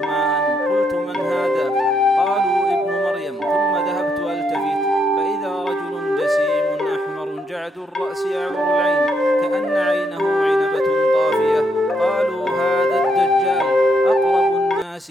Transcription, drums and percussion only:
0.03 high woodblock medium
1.15 high woodblock medium
2.27 high woodblock medium
3.42 high woodblock medium
4.55 high woodblock medium
5.67 high woodblock medium
6.79 high woodblock medium
7.38 low woodblock soft
7.95 high woodblock medium
9.08 high woodblock medium
10.20 high woodblock medium
11.32 high woodblock medium
11.90 low woodblock medium
12.47 high woodblock medium
13.60 high woodblock medium
14.71 high woodblock medium

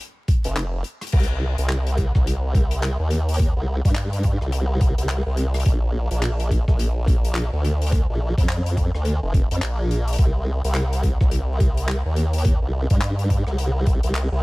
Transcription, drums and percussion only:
0.28 kick loud
0.28 closed hi-hat medium
0.44 closed hi-hat medium
0.56 clap loud
0.56 closed hi-hat medium
0.84 closed hi-hat medium
1.01 cross-stick medium
1.01 closed hi-hat medium
1.07 closed hi-hat medium
1.12 kick loud
1.12 closed hi-hat soft
1.12 crash medium
1.20 closed hi-hat medium
1.23 closed hi-hat medium
1.58 closed hi-hat medium
1.69 clap loud
1.69 closed hi-hat medium
1.87 closed hi-hat medium
1.97 kick medium
1.97 closed hi-hat medium
2.15 kick loud
2.15 cross-stick soft
2.27 closed hi-hat medium
2.55 kick loud
2.55 closed hi-hat medium
2.71 closed hi-hat medium
2.82 clap loud
2.82 closed hi-hat medium
3.11 closed hi-hat medium
3.29 closed hi-hat medium
3.34 closed hi-hat medium
3.39 kick loud
3.39 closed hi-hat medium
3.85 kick loud
3.85 closed hi-hat medium
3.95 clap loud
3.95 closed hi-hat medium
4.13 closed hi-hat medium
4.23 kick medium
4.23 closed hi-hat medium
4.41 cross-stick soft
4.52 closed hi-hat medium
4.81 kick loud
4.81 closed hi-hat medium
4.98 closed hi-hat medium
5.09 clap loud
5.09 closed hi-hat medium
5.37 closed hi-hat medium
5.54 cross-stick medium
5.54 closed hi-hat medium
5.60 closed hi-hat medium
5.66 kick loud
5.66 closed hi-hat medium
6.11 closed hi-hat medium
6.22 clap loud
6.22 closed hi-hat medium
6.40 closed hi-hat medium
6.51 kick medium
6.51 closed hi-hat medium
6.68 kick loud
6.68 cross-stick soft
6.79 closed hi-hat medium
7.07 kick loud
7.07 closed hi-hat soft
7.25 closed hi-hat medium
7.35 clap loud
7.35 closed hi-hat medium
7.64 closed hi-hat medium
7.82 closed hi-hat medium
7.87 closed hi-hat medium
7.92 kick loud
7.92 closed hi-hat medium
8.38 kick loud
8.38 closed hi-hat medium
8.49 clap loud
8.49 closed hi-hat medium
8.66 closed hi-hat medium
8.77 kick medium
8.77 closed hi-hat medium
8.95 cross-stick soft
9.05 closed hi-hat medium
9.34 kick loud
9.34 closed hi-hat medium
9.51 closed hi-hat medium
9.62 clap loud
9.62 closed hi-hat medium
9.91 closed hi-hat medium
10.08 closed hi-hat medium
10.13 closed hi-hat medium
10.18 kick loud
10.18 closed hi-hat medium
10.64 closed hi-hat medium
10.74 clap loud
10.74 closed hi-hat medium
10.93 closed hi-hat medium
11.03 kick medium
11.03 closed hi-hat medium
11.21 kick loud
11.21 cross-stick soft
11.31 closed hi-hat medium
11.60 kick loud
11.60 closed hi-hat medium
11.77 closed hi-hat medium
11.88 clap loud
11.88 closed hi-hat medium
12.16 closed hi-hat medium
12.33 closed hi-hat medium
12.38 closed hi-hat medium
12.45 kick loud
12.45 closed hi-hat medium
12.90 kick loud
12.90 closed hi-hat medium
13.01 clap loud
13.01 closed hi-hat medium
13.19 closed hi-hat medium
13.30 kick medium
13.30 closed hi-hat medium
13.47 cross-stick soft
13.58 closed hi-hat medium
13.86 kick loud
13.86 closed hi-hat soft
14.03 closed hi-hat medium
14.15 clap loud
14.15 closed hi-hat medium

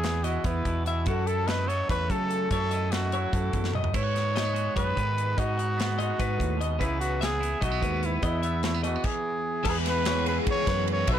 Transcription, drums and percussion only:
0.04 snare medium
0.04 closed hi-hat medium
0.24 closed hi-hat medium
0.44 kick loud
0.44 closed hi-hat medium
0.65 kick medium
0.65 closed hi-hat soft
0.86 closed hi-hat medium
1.06 kick medium
1.06 closed hi-hat medium
1.27 closed hi-hat medium
1.48 snare loud
1.48 closed hi-hat medium
1.70 closed hi-hat medium
1.89 kick medium
1.89 closed hi-hat medium
2.10 kick medium
2.10 closed hi-hat medium
2.31 closed hi-hat medium
2.51 kick medium
2.51 closed hi-hat medium
2.71 closed hi-hat medium
2.92 snare medium
2.92 closed hi-hat medium
3.12 closed hi-hat medium
3.33 kick loud
3.33 closed hi-hat medium
3.53 kick medium
3.53 closed hi-hat medium
3.64 snare soft
3.74 mid tom medium
3.84 floor tom medium
3.94 kick medium
3.94 closed hi-hat medium
3.94 crash medium
4.16 snare soft
4.16 closed hi-hat medium
4.36 snare loud
4.36 closed hi-hat medium
4.56 closed hi-hat medium
4.77 kick loud
4.77 closed hi-hat medium
4.97 kick medium
4.97 closed hi-hat medium
5.18 closed hi-hat medium
5.38 kick loud
5.38 closed hi-hat medium
5.59 closed hi-hat medium
5.80 snare loud
5.80 closed hi-hat medium
6.00 closed hi-hat medium
6.20 kick loud
6.20 closed hi-hat medium
6.40 kick medium
6.40 closed hi-hat medium
6.61 closed hi-hat medium
6.81 kick loud
6.81 closed hi-hat medium
7.01 closed hi-hat medium
7.22 snare loud
7.22 closed hi-hat medium
7.43 closed hi-hat medium
7.62 kick loud
7.62 closed hi-hat medium
7.83 kick medium
7.83 closed hi-hat medium
8.03 closed hi-hat medium
8.23 kick loud
8.23 closed hi-hat medium
8.43 closed hi-hat medium
8.63 snare loud
8.63 closed hi-hat medium
8.84 closed hi-hat medium
9.04 kick medium
9.04 crash medium
9.65 kick loud
9.65 crash loud
9.86 snare soft
9.86 ride medium
10.05 snare loud
10.05 ride loud
10.26 ride medium
10.47 kick loud
10.47 ride loud
10.67 kick medium
10.67 snare soft
10.67 ride medium
10.88 ride medium
11.07 kick loud
11.07 ride loud

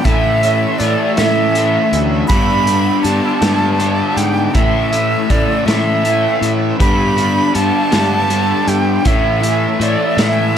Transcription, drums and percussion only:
0.05 kick loud
0.05 closed hi-hat medium
0.43 closed hi-hat medium
0.80 closed hi-hat medium
1.17 snare medium
1.17 closed hi-hat medium
1.55 closed hi-hat medium
1.93 closed hi-hat medium
2.29 kick loud
2.29 closed hi-hat medium
2.67 closed hi-hat medium
3.04 closed hi-hat medium
3.42 snare loud
3.42 closed hi-hat medium
3.80 closed hi-hat medium
4.17 closed hi-hat medium
4.55 kick loud
4.55 closed hi-hat medium
4.93 closed hi-hat medium
5.30 kick medium
5.30 closed hi-hat medium
5.68 snare medium
5.68 closed hi-hat medium
6.05 closed hi-hat medium
6.43 closed hi-hat medium
6.80 kick loud
6.80 closed hi-hat medium
7.18 closed hi-hat medium
7.55 closed hi-hat medium
7.92 snare medium
7.92 closed hi-hat medium
8.30 closed hi-hat medium
8.68 closed hi-hat medium
9.05 kick loud
9.05 closed hi-hat medium
9.43 closed hi-hat medium
9.81 closed hi-hat medium
10.18 snare medium
10.18 closed hi-hat medium

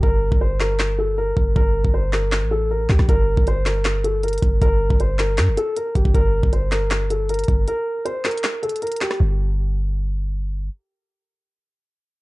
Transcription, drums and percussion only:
0.03 kick loud
0.32 kick loud
0.60 snare loud
0.60 clap medium
0.79 snare loud
0.79 clap loud
1.37 kick medium
1.56 kick loud
1.85 kick medium
2.13 cross-stick medium
2.13 snare loud
2.13 clap medium
2.32 snare loud
2.32 clap loud
2.90 kick medium
2.90 cross-stick medium
2.90 snare medium
2.90 clap medium
2.99 kick medium
2.99 cross-stick loud
2.99 snare medium
3.09 kick loud
3.09 closed hi-hat medium
3.37 kick loud
3.47 closed hi-hat medium
3.66 snare loud
3.66 clap medium
3.66 closed hi-hat medium
3.85 snare loud
3.85 clap loud
3.85 closed hi-hat medium
4.04 closed hi-hat medium
4.23 closed hi-hat medium
4.28 closed hi-hat medium
4.33 closed hi-hat medium
4.38 closed hi-hat medium
4.42 kick medium
4.42 closed hi-hat medium
4.62 kick loud
4.62 closed hi-hat medium
4.90 kick medium
5.00 closed hi-hat medium
5.19 cross-stick medium
5.19 snare loud
5.19 clap medium
5.19 closed hi-hat medium
5.38 snare loud
5.38 clap loud
5.38 closed hi-hat medium
5.57 closed hi-hat medium
5.76 closed hi-hat medium
5.95 kick medium
5.95 closed hi-hat medium
6.05 kick loud
6.15 kick loud
6.15 closed hi-hat medium
6.43 kick loud
6.53 closed hi-hat medium
6.72 snare loud
6.72 clap medium
6.72 closed hi-hat medium
6.91 snare loud
6.91 clap loud
6.91 closed hi-hat medium
7.10 closed hi-hat medium
7.29 closed hi-hat medium
7.34 closed hi-hat medium
7.39 closed hi-hat medium
7.44 closed hi-hat medium
7.48 kick medium
7.48 closed hi-hat medium
7.68 closed hi-hat medium
8.06 closed hi-hat medium
8.25 cross-stick medium
8.25 snare loud
8.25 clap medium
8.25 closed hi-hat soft
8.31 closed hi-hat medium
8.38 closed hi-hat medium
8.44 snare loud
8.44 clap loud
8.44 closed hi-hat medium
8.63 closed hi-hat soft
8.69 closed hi-hat medium
8.76 closed hi-hat medium
8.82 closed hi-hat soft
8.87 closed hi-hat medium
8.92 closed hi-hat medium
8.96 closed hi-hat medium
9.01 cross-stick medium
9.01 snare medium
9.01 clap medium
9.01 closed hi-hat medium
9.11 cross-stick loud
9.11 snare medium

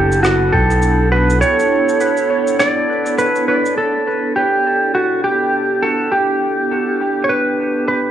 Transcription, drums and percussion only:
0.12 cabasa medium
0.24 cross-stick medium
0.24 cabasa medium
0.54 kick loud
0.71 cabasa medium
0.82 cabasa medium
1.30 cabasa medium
1.42 cabasa medium
1.60 cabasa medium
1.89 cabasa medium
2.01 cabasa medium
2.17 cabasa medium
2.47 cabasa medium
2.60 cross-stick medium
2.60 cabasa medium
3.06 cabasa medium
3.19 cabasa medium
3.35 cabasa soft
3.66 cabasa medium

